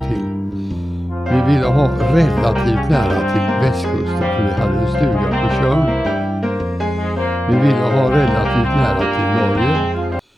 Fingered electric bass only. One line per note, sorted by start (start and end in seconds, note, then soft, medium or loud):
0.15 0.50 G2 medium
0.52 0.69 G2 medium
0.70 1.57 F2 loud
1.63 2.14 C2 loud
2.18 3.04 C2 loud
3.10 3.61 G2 loud
3.65 4.52 F2 loud
4.57 5.09 C2 loud
5.12 5.99 C2 medium
6.05 6.56 G2 loud
6.60 7.46 F2 loud
7.52 8.04 G#2 medium
8.07 8.94 C2 loud
8.99 9.51 G2 loud
9.55 10.19 F2 loud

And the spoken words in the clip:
till. Vi ville ha relativt nära till västkusten för vi hade en stuga på Tjörn. Vi ville ha relativt nära till Norge